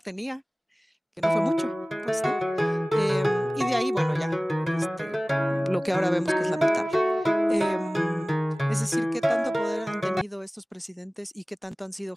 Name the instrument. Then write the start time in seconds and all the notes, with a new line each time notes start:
lute
1.23 E3 E4
1.58 F#3
1.91 G#3
2.08 A3
2.24 G#3 F#4
2.41 F#3
2.58 E3 G#4
2.91 D#3 A4
3.09 C#3
3.24 B2 G#4
3.60 F#4
3.97 D#3 B4
4.15 E3
4.32 F#3
4.50 D#3
4.66 E3
4.82 F#3
4.99 G#3
5.14 A3
5.29 C#3 C#4 E4
5.94 E3
6.28 F#3 D#4
6.61 G#3 E4
6.93 A3 F#4
7.25 G#3 E4
7.60 F#3 D#4
7.95 E3 G#4
8.29 D#3
8.60 C#3
8.92 E3
9.23 C#4 E4
9.55 A#3
9.87 G#3
10.03 F#3
10.17 F#4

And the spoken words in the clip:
tenía que no fue mucho, pues, ¿no? Em, y de ahí, bueno, ya, este, lo que ahora vemos que es lamentable. Em, es decir, qué tanto poder han tenido estos presidentes y qué tanto han sido